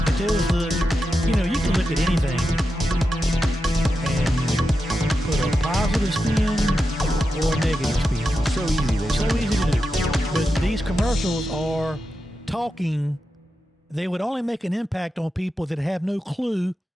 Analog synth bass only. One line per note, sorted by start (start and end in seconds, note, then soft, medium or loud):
0.29 0.35 E1 loud
0.39 0.46 E1 medium
0.71 0.77 E1 medium
0.81 0.88 E1 medium
1.12 1.19 E2 medium
1.23 1.30 G1 medium
1.54 1.61 D1 loud
1.65 1.72 D1 medium
1.96 2.03 E1 medium
2.07 2.14 E1 medium
2.38 2.45 E1 loud
2.49 2.56 E1 medium
2.80 2.87 D1 medium
2.91 2.98 F1 medium
3.22 3.29 E1 loud
3.33 3.39 E1 medium
3.64 3.71 D1 loud
3.75 3.81 D1 medium
4.06 4.13 D1 loud
4.17 4.23 D1 medium
4.48 4.55 D2 loud
4.59 4.65 E1 medium
4.90 4.97 A1 loud
5.01 5.07 A1 medium
5.32 5.39 D1 medium
5.43 5.49 D1 medium
5.74 5.81 D1 medium
5.85 5.91 D1 medium
6.16 6.23 A1 medium
6.26 6.33 E1 medium
6.58 6.65 D1 loud
6.68 6.75 D1 medium
7.00 7.07 D1 loud
7.10 7.17 D1 medium
7.42 7.49 D1 loud
7.52 7.59 D1 medium
7.84 7.91 D2 loud
7.94 8.01 E1 medium
8.26 8.32 A1 loud
8.36 8.43 A1 medium
8.68 8.74 D1 medium
8.78 8.85 D1 medium
9.10 9.16 D1 loud
9.20 9.27 D1 medium
9.52 9.58 A1 medium
9.62 9.69 E1 medium
9.94 10.00 D1 loud
10.04 10.11 D1 medium
10.36 10.42 A1 loud
10.46 10.53 A1 medium
10.57 10.68 E1 loud
10.98 11.18 E1 loud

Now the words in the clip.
It tells the, you know, you can look at anything and put a positive spin or a negative spin. So easy. They do So easy to today. do. Yeah. But these commercials are talking, they would only make an impact on people that have no clue,